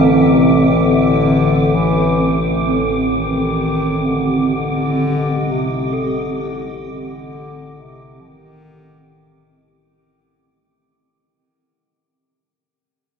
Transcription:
Already playing: A1 D3 E3 A3 C4 A4 E5 G5 D6
0.34 C3
0.75 E3
0.83 D3
1.75 E3
3.09 D#5
3.13 D#3
3.19 G4
4.07 D3
4.55 D3
5.51 C3
5.93 A4
6.89 D3
7.80 C3
8.21 F3
8.28 D#3

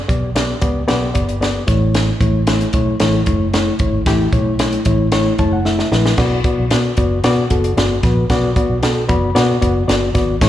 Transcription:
Already playing: G2
0.08 B1 B3 G4 D5, kick, closed hi-hat
0.35 B3 G4 D5, snare, closed hi-hat
0.62 C#2 B3 G4 D5, kick, closed hi-hat
0.88 B1 B3 G4 D5, snare, closed hi-hat
1.14 G1 B3 G4 D5, kick, closed hi-hat
1.29 closed hi-hat
1.41 B3 G4 D5, snare, closed hi-hat
1.67 A1 A2 A3 E4 C#5, kick, snare, closed hi-hat
1.95 snare, closed hi-hat
2.21 A1 A3 E4 C#5, kick, closed hi-hat
2.47 A3 E4 C#5, snare, closed hi-hat
2.61 closed hi-hat
2.73 B1 A3 E4 C#5, kick, closed hi-hat
3.00 A1 A3 E4 C#5, snare, closed hi-hat
3.26 F#1 A3 E4 C#5, kick, closed hi-hat
3.53 A3 E4 C#5, snare, closed hi-hat
3.79 G#1 A2 A3 E4 C#5, kick, closed hi-hat
4.06 A1 A3 E4 G4, kick, snare, closed hi-hat
4.33 B1 A3 E4 C#5, kick, closed hi-hat
4.59 A3 E4 C#5, snare, closed hi-hat
4.72 closed hi-hat
4.85 A1 A3 E4 C#5, kick, closed hi-hat
5.12 A3 E4 C#5, snare, closed hi-hat
5.38 F#1 A3 E4 C#5 A5, kick, closed hi-hat
5.53 F#5
5.65 A3 E4 E5, snare
5.79 snare
5.91 A#1 A3 E4 B4, snare
6.06 snare
6.18 B1 B2 B3 F#4 D5, kick, snare, crash
6.44 B3 F#4 D5, kick, closed hi-hat
6.58 B1
6.71 B2 B3 F#4 D5, snare, closed hi-hat
6.97 F#1 B3 F#4 D5, kick, closed hi-hat
7.24 B2 B3 F#4 D5, snare, closed hi-hat
7.50 F#1 B3 F#4 A4, kick, closed hi-hat
7.64 closed hi-hat
7.77 G1 B3 F#4 D5, snare, closed hi-hat
8.03 A#1 B3 F#4 B4, kick, snare, closed hi-hat
8.30 B1 B2 B3 F#4 D5, kick, snare, closed hi-hat
8.56 B3 F#4 D5, kick, closed hi-hat
8.69 B1
8.82 B2 B3 F#4 A4, snare, closed hi-hat
9.09 F#1 B3 F#4 D5 B5, kick, closed hi-hat
9.35 B2 B3 F#4 D5 F#5, snare, closed hi-hat
9.62 F#1 B3 F#4 D5, kick, closed hi-hat
9.88 G1 B3 F#4 D5, snare, closed hi-hat
10.14 G#1 B3 F#4 D5, kick, snare, closed hi-hat
10.41 A1 A2 A3 E4 C#5, kick, snare, closed hi-hat

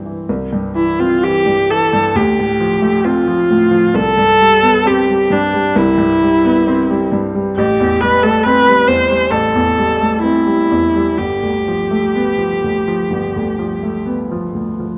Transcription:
Already playing: C2 G2 E3 G3 C4
0.06 E3
0.29 C2
0.53 G2
0.75 E3 E4
1.00 C4 F4
1.24 E3 G4
1.46 G2
1.70 E3 A4
1.93 G2
2.15 D2 G4
2.39 A2
2.60 F3
2.82 A3
3.05 C4 F4
3.27 F3
3.51 A2
3.71 F3
3.94 C2 A4
4.17 G2
4.40 G3
4.62 B3
4.85 C4 G4
5.09 G3
5.30 G2 D4
5.54 G3
5.76 C2 E4
5.98 G2
6.22 G3
6.45 B3
6.67 C4
6.90 G3
7.12 G2
7.35 G3
7.56 A1 G4
7.80 E2
8.01 G3 B4
8.23 A3 A4
8.43 C4 B4
8.68 G3
8.88 E2 C5
9.11 G3
9.31 A1 A4
9.56 E2
9.78 G3
10.01 A3
10.22 C4 E4
10.46 G3
10.71 E2
10.96 G3
11.18 G1 G4
11.43 D2
11.68 F3
11.91 A3
12.15 B3
12.38 F3
12.64 D2
12.88 F3
13.10 G1
13.36 D2
13.59 F3
13.83 A3
14.06 B3
14.31 F3
14.55 D2
14.80 F3

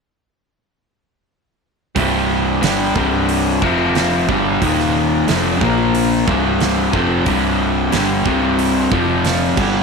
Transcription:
1.96 C1 C2 G2 C3, kick, open hi-hat
2.62 G1 G2 D3 G3, snare, open hi-hat
2.95 C1 C2 G2 C3, kick
3.29 open hi-hat
3.61 F1 F2 C3 F3, kick
3.95 snare, open hi-hat
4.28 G1 G2 D3 G3, kick
4.61 D#1 D#2 A#2 D#3, kick, open hi-hat
4.80 snare
5.28 F1 F2 C3 F3, snare, open hi-hat
5.61 A#1 A#2 F3 A#3, kick
5.95 open hi-hat
6.26 C1 C2 G2 C3, kick
6.60 snare, open hi-hat
6.93 F1 F2 C3 F3, kick
7.25 C1 C2 G2 C3, kick, open hi-hat
7.92 G1 G2 D3 G3, snare, open hi-hat
8.25 C1 C2 G2 C3, kick
8.59 open hi-hat
8.91 F1 F2 C3 F3, kick
9.24 snare, open hi-hat
9.57 G1 G2 D3 G3, kick, crash

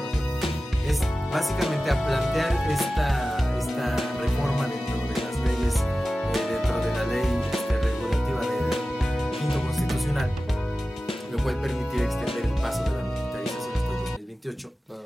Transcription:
Already playing: B2 B3 D#4 A#4 B4 A#5 D#6
0.13 C#2, kick, closed hi-hat
0.42 D#2, snare, clap, closed hi-hat
0.73 F1, kick, open hi-hat
0.90 kick
1.00 F#1 F#3 C#4 E4 A4 F#5 C#6, kick, closed hi-hat
1.30 F#3 C#4 E4 A4, closed hi-hat
1.50 G#1, closed hi-hat
1.62 D#5, snare, clap, closed hi-hat
1.80 muted fingered electric bass stroke
1.89 A1 F#3 C#4 E4 A4 E5, kick, closed hi-hat
2.21 closed hi-hat
2.50 F#1 G#5, kick, closed hi-hat
2.68 snare
2.79 snare, clap, closed hi-hat
2.97 kick
3.09 F#5, kick, open hi-hat
3.38 B1 B2 B3 D#4 F#4 A#4 D#5 B5, kick, closed hi-hat
3.65 B2 B3 E5, closed hi-hat
3.69 A#3 D#4 D#5
3.86 C#2
3.98 snare, clap, closed hi-hat
4.16 muted fingered electric bass stroke
4.26 B1 B2 B3 D#4 A4, kick, closed hi-hat
4.35 A#3
4.58 closed hi-hat
4.87 B1, closed hi-hat
5.16 A#4, muted fingered electric bass stroke, snare, clap, closed hi-hat
5.35 C#2
5.46 kick, open hi-hat
5.63 F1, kick
5.75 F#1 F#3 C#4 E4 F#4 A4 C#5 A5, kick, closed hi-hat
6.04 F#3 C#4 E4 A4, closed hi-hat
6.23 G#1
6.35 D#5, snare, clap, closed hi-hat
6.53 muted fingered electric bass stroke
6.63 A1 F#3 C#4 E4 A4, kick, closed hi-hat
6.82 closed hi-hat
6.94 C#5, closed hi-hat
7.24 F#1, kick, closed hi-hat
7.42 snare
7.53 C#5, snare, clap, closed hi-hat
7.70 kick
7.83 kick, open hi-hat
8.01 B4
8.11 B1 B2 B3 D#4 A#4 B4 F#5, kick, closed hi-hat
8.41 B2 B3 D#4 B4, closed hi-hat
8.60 D#2
8.72 snare, clap, closed hi-hat
8.90 muted fingered electric bass stroke
9.00 C#2 B2 B3 D#4 B4, kick, closed hi-hat
9.19 closed hi-hat
9.32 snare
9.48 C#2, snare
9.61 D#2
9.78 B1, high tom
9.90 B1, clap, mid tom
10.20 G1, floor tom
10.37 floor tom
10.47 G#1 G#3 D#4 F#4 A#4 B4 F#5, kick, closed hi-hat
10.57 B4
10.79 closed hi-hat
10.96 muted fingered electric bass stroke, closed hi-hat
11.08 snare, closed hi-hat
11.36 C#2 C#3 C#4 D#4 E4 G#4 B4 C#5 G#5, kick, closed hi-hat
11.45 E4
11.68 B4, closed hi-hat
11.96 A#1 C#3 C#4 E4 B4 C#5, kick, closed hi-hat
12.23 D#5, closed hi-hat
12.27 muted fingered electric bass stroke, snare
12.32 C#5
12.42 B1 B4, kick
12.50 C#5
12.57 E5, kick, open hi-hat
12.74 A#1
12.85 B1 B2 B3 D#4 F#4 A#4 D#5 A#5, kick, closed hi-hat
13.16 closed hi-hat
13.33 muted fingered electric bass stroke
13.46 B4, snare, closed hi-hat
13.75 A#1, kick, closed hi-hat
14.06 closed hi-hat

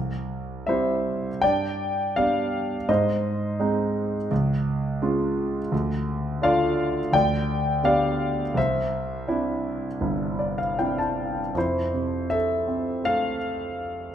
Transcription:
Already playing: C2
0.67 G3 C4 E4 C5 E5
1.42 G2 D5 G5
2.16 G3 B3 D4 D5 F5
2.89 G#2 C5 D#5
3.60 G#3 C4 D#4
4.31 C#2
5.02 G#3 C#4 F4
5.72 D2
6.42 A3 D4 F4 D5 F5
7.12 D2 D5 G5
7.83 B3 D4 G4 D5 F5
8.54 C2 C5 E5
9.28 C4 D4 E4
10.01 G1
10.39 D5
10.58 F5
10.79 C4 D4 E4 G5
10.98 A5
11.55 F2 E4 C5
11.94 C3
12.30 A4 E5
12.67 C4
13.04 A3 A4 F5

